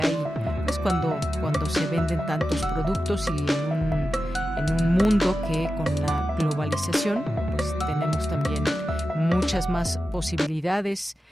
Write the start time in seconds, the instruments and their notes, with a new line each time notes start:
Already playing: ambient pad D3 F#3 A3 F#4
0.03 grand piano D5, snare, clap
0.25 grand piano E5
0.36 808-style bass A2
0.47 808-style bass D2, grand piano E5
0.57 808-style bass D2
0.68 grand piano D5, synth bell D6, cross-stick, closed hi-hat
0.90 grand piano F#5, synth bell E6, closed hi-hat
1.01 808-style bass D3
1.11 grand piano E5
1.22 808-style bass D2, closed hi-hat
1.33 closed hi-hat
1.44 808-style bass D3
1.54 808-style bass D2, synth bell D6, cross-stick, closed hi-hat
1.65 closed hi-hat
1.76 grand piano D5, synth bell F#6, snare, clap, closed hi-hat
1.98 808-style bass D2, grand piano E5, synth bell E6
2.08 closed hi-hat
2.19 grand piano E5
2.41 808-style bass D2, grand piano D5, synth bell D6, cross-stick
2.52 snare, closed hi-hat
2.62 808-style bass E1, ambient pad G3 B3 E4, grand piano F#5, synth bell E6, closed hi-hat
2.85 grand piano E5
2.95 808-style bass E2, closed hi-hat
3.06 closed hi-hat
3.16 808-style bass G1
3.27 synth bell D6, cross-stick, closed hi-hat
3.33 808-style bass E2
3.38 closed hi-hat
3.49 grand piano D5, snare, clap
3.71 grand piano E5
3.81 808-style bass E1
3.92 808-style bass E1, grand piano E5
4.03 808-style bass E1
4.14 grand piano C5, synth bell E6, cross-stick, closed hi-hat
4.35 grand piano F#5, synth bell F#6, closed hi-hat
4.46 808-style bass G1
4.57 808-style bass E1, grand piano E5
4.67 808-style bass E1, closed hi-hat
4.79 closed hi-hat
4.89 808-style bass F#1
5.00 808-style bass E1, synth bell E6, cross-stick, closed hi-hat
5.11 closed hi-hat
5.21 grand piano D5, synth bell B5, snare, clap, closed hi-hat
5.43 808-style bass F#1, grand piano E5
5.54 closed hi-hat
5.65 grand piano E5
5.86 808-style bass E2, grand piano D5, cross-stick, open hi-hat
5.97 closed hi-hat
6.08 808-style bass D2, ambient pad D3 F#3 A3 F#4, grand piano F#5, synth bell D6, closed hi-hat
6.29 grand piano E5
6.40 808-style bass D3, closed hi-hat
6.51 closed hi-hat
6.62 808-style bass F#2
6.72 synth bell C6, cross-stick, closed hi-hat
6.83 closed hi-hat
6.94 grand piano D5, snare, clap
7.16 grand piano E5
7.26 808-style bass A2
7.37 808-style bass D2, grand piano E5
7.48 808-style bass D2
7.59 grand piano D5, synth bell D6, cross-stick, closed hi-hat
7.80 grand piano F#5, synth bell E6, closed hi-hat
7.91 808-style bass D3
8.02 grand piano E5
8.13 808-style bass D2, closed hi-hat
8.24 closed hi-hat
8.34 808-style bass D3
8.45 808-style bass D2, synth bell D6, cross-stick, closed hi-hat
8.56 closed hi-hat
8.66 grand piano D5, synth bell F#6, snare, clap, closed hi-hat
8.88 808-style bass D2, grand piano E5, synth bell E6
8.99 closed hi-hat
9.10 grand piano E5
9.32 808-style bass D2, grand piano D5, synth bell D6, cross-stick
9.42 snare, closed hi-hat
9.53 808-style bass E1, grand piano F#5
9.75 grand piano E5
9.85 808-style bass E2
10.07 808-style bass G1
10.23 808-style bass E2
10.39 grand piano D5, snare, clap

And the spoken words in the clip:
hay pues cuando cuando se venden tantos productos y en un en un mundo que con la globalización pues tenemos también muchas más posibilidades